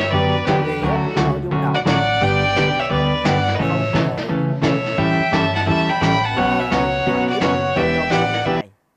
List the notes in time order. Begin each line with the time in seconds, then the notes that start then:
Already playing: G2 C#5
0.00 E5
0.09 F#2 D3 F#3 B3 B4 D5, brush sweep, kick
0.13 D4 G4
0.45 E2 D3 F#3 B3 D4 G4 B4, snare, hi-hat pedal
0.80 D2 D3 F#3 A3 C#4 F#4 A4, brush sweep, kick
1.04 muted upright bass stroke
1.15 C#2 D3 F#3 A3 C#4 F#4, snare, hi-hat pedal
1.51 B1 D3 F#3 A3 C#4 F#4, brush sweep, kick
1.74 D5 F#5
1.85 A1 D3 F#3 A3 C#4 F#4 D5 F#5, snare, hi-hat pedal
2.21 G1 D3 G3 B3 D4 G4 D5 G5, brush sweep, kick
2.54 B1 D3 G3 B3 D4 G4, snare, hi-hat pedal
2.79 C#5 E5
2.90 D2 D3 G3 B3 D4 G4 B4 D5, brush sweep, kick
3.24 G2 D3 G3 B3 D4 G4 D5 F#5, snare, hi-hat pedal
3.48 snare
3.54 B4 D#5
3.59 A2 C#3 E3 A3 C#4 A4 C#5 E5, brush sweep, kick
3.93 B2 C#3 E3 A3 C#4 A4, snare, hi-hat pedal
4.16 muted upright bass stroke, snare
4.28 C#3 E3 A3 C#4 A4, brush sweep, kick
4.62 B2 C#3 E3 A3 C#4 A4 C#5 E5, snare, hi-hat pedal
4.86 snare
4.97 A2 E3 G3 C#4 E4 A4 E5 G5, brush sweep, kick
5.19 muted upright bass stroke
5.31 G2 E3 G3 C#4 E4 A4 E5 A5, snare, hi-hat pedal
5.55 F#5 A5, snare
5.66 E2 E3 G3 C#4 E4 A4 E5 A5, brush sweep, kick
5.89 G5 B5
6.01 A1 E3 G3 C#4 E4 A4 G5 B5, snare, hi-hat pedal
6.23 F#5 A5
6.36 B1 B2 F#3 B3 C#4 F#4 C#5 F#5, brush sweep, kick
6.58 C#5 E5
6.70 C#2 B2 F#3 B3 C#4 F#4 C#5 F#5, snare, hi-hat pedal
7.06 B1 B2 F#3 B3 C#4 F#4, brush sweep, kick
7.27 D5 F#5
7.40 F#1 B2 F#3 B3 C#4 F#4 C#5 F#5, snare, hi-hat pedal
7.74 E1 E3 B3 D4 G4 E5 G5, brush sweep, kick
8.10 A1 E3 B3 D4 G4 D5 F#5, snare, hi-hat pedal
8.34 snare
8.45 B1 E3 B3 D4 G4 B4 E5, brush sweep, kick